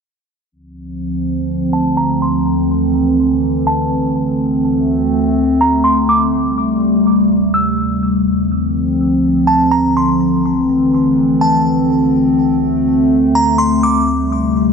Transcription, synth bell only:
1.73 1.96 A5 medium
1.97 2.20 A#5 medium
2.22 2.45 C6 medium
3.67 3.90 A5 medium
5.61 5.84 A#5 medium
5.84 6.07 C6 medium
6.09 6.32 D6 medium
7.54 7.77 E6 medium
9.47 9.70 A5 medium
9.71 9.94 A#5 medium
9.97 10.19 C6 medium
11.41 11.64 A5 medium
13.35 13.58 A#5 medium
13.58 13.81 C6 medium
13.83 14.06 D6 medium

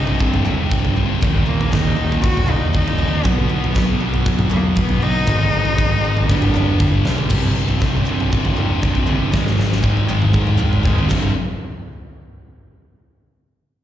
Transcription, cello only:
0.00 0.22 D#4 medium
0.21 0.71 C4 medium
1.46 1.73 A#3 medium
1.71 2.22 D#4 loud
2.22 2.52 F#4 loud
2.51 2.75 D#4 loud
2.76 3.29 D#4 loud
3.28 4.02 B3 medium
4.56 4.66 A#3 medium
4.80 5.04 B3 loud
5.03 6.31 D#4 loud
6.30 7.05 B3 medium

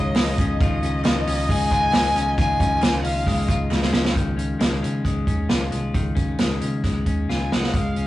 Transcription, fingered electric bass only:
0.00 0.12 C#2 loud
0.16 0.34 C#2 loud
0.39 0.56 C#2 loud
0.61 0.79 C#2 loud
0.83 1.01 C#2 loud
1.05 1.23 C#2 loud
1.27 1.45 C#2 loud
1.49 1.67 C#2 loud
1.71 1.89 C#2 loud
1.93 2.11 C#2 loud
2.15 2.33 C#2 medium
2.38 2.56 C#2 loud
2.82 3.00 C#2 loud
3.05 3.23 C#2 medium
3.27 3.45 C#2 loud
3.49 3.67 C#2 loud
3.71 3.89 C#2 medium
3.93 4.12 C#2 loud
4.15 4.52 C#2 loud
4.60 4.78 C#2 loud
4.83 5.01 C#3 medium
5.05 5.23 C#2 loud
5.27 5.46 D#2 medium
5.50 5.68 C#2 medium
5.72 5.90 C2 medium
5.94 6.31 C#2 loud
6.40 6.58 C#2 loud
6.62 6.81 C#3 medium
6.84 7.03 C#2 medium
7.06 7.25 D#2 medium
7.28 7.47 C#2 medium
7.51 7.70 C2 medium
7.74 7.92 C#2 medium
7.96 8.06 C#2 medium

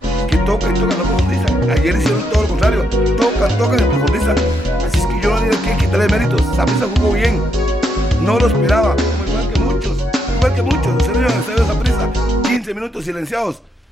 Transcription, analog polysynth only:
0.03 0.25 G#3 medium
0.03 0.25 C#4 medium
0.03 0.25 F4 medium
0.03 0.25 B4 medium
0.32 0.53 F#3 medium
0.32 0.54 C#4 medium
0.32 0.54 F4 medium
0.32 0.54 A#4 medium
0.61 1.46 F#3 loud
0.61 1.46 C#4 medium
0.61 1.46 F4 medium
0.61 1.46 A#4 medium
1.47 2.17 D#3 loud
1.47 2.17 B3 medium
1.47 2.17 C#4 medium
1.47 1.77 A#4 loud
1.91 2.05 F#4 soft
1.91 2.05 B4 medium
2.05 2.19 G#4 soft
2.05 2.19 C#5 medium
2.19 2.33 A#4 medium
2.19 2.33 D#5 medium
2.34 2.48 G#4 medium
2.34 2.48 C#5 medium
2.48 2.76 F4 medium
2.48 2.62 A#4 medium
2.63 2.84 G#3 medium
2.63 2.84 B3 medium
2.63 2.84 F#4 medium
2.63 2.85 A#4 loud
2.91 3.77 G#3 medium
2.91 3.77 B3 medium
2.91 3.77 F#4 medium
2.91 3.21 A#4 medium
3.21 3.35 D#5 soft
3.21 3.34 G#5 medium
3.35 3.49 C#5 medium
3.35 3.49 F#5 medium
3.49 3.64 B4 medium
3.49 3.63 F5 medium
3.64 3.92 A#4 medium
3.64 3.92 D#5 medium
3.78 4.47 G#3 medium
3.78 4.48 C#4 medium
3.78 4.48 F4 medium
3.78 4.48 B4 loud
4.65 4.86 G#3 medium
4.65 4.86 C#4 medium
4.65 4.86 F4 medium
4.65 4.87 B4 medium
4.93 5.15 F#3 medium
4.93 5.15 C#4 medium
4.93 5.15 F4 medium
4.93 5.15 A#4 medium
5.22 6.07 F#3 medium
5.22 6.07 C#4 medium
5.22 6.08 F4 medium
5.22 6.08 A#4 medium
6.09 6.78 D#3 medium
6.09 6.78 B3 medium
6.09 6.79 C#4 medium
6.09 6.79 A#4 loud
6.95 7.17 D#3 medium
6.95 7.17 B3 medium
6.95 7.17 C#4 medium
6.95 7.17 F4 loud
7.24 7.46 G#3 medium
7.24 7.46 B3 medium
7.24 7.46 F#4 medium
7.24 7.46 A#4 medium
7.53 8.38 G#3 medium
7.53 8.38 B3 medium
7.53 8.38 F#4 medium
7.53 8.39 C#5 loud
8.39 9.09 G#3 loud
8.39 9.09 C#4 medium
8.39 9.09 F4 medium
8.39 9.09 B4 loud
9.26 9.48 G#3 medium
9.26 9.48 C#4 medium
9.26 9.48 F4 medium
9.26 9.48 G#4 medium
9.54 9.76 F#3 medium
9.54 9.76 C#4 medium
9.54 9.77 F4 medium
9.54 9.77 A#4 medium
9.98 10.26 C#5 medium
9.98 10.26 F#5 medium
10.28 10.42 A#4 medium
10.28 10.41 F5 medium
10.42 10.56 G#4 medium
10.42 10.55 C#5 medium
10.56 10.84 F4 medium
10.56 10.70 A#4 medium
10.70 11.40 D#3 loud
10.70 11.40 B3 medium
10.70 11.40 C#4 medium
10.70 11.40 A#4 loud
11.57 11.78 D#3 medium
11.57 11.79 B3 medium
11.57 11.79 C#4 medium
11.57 11.79 G#4 medium
11.86 12.07 G#3 medium
11.86 12.07 B3 medium
11.86 12.07 F#4 medium
11.86 12.08 A#4 medium
12.15 12.57 G#3 medium
12.15 12.57 B3 medium
12.15 12.57 F#4 medium
12.15 12.57 A#4 medium

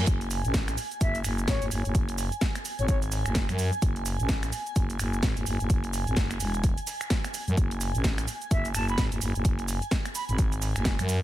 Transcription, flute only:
1.01 1.18 E5 medium
1.48 1.65 C#5 medium
2.79 2.85 C#5 medium
2.88 2.97 C#5 medium
8.51 8.68 E5 medium
8.75 8.86 A5 medium
8.89 9.03 B5 medium
10.15 10.24 B5 medium
10.29 10.35 B5 medium

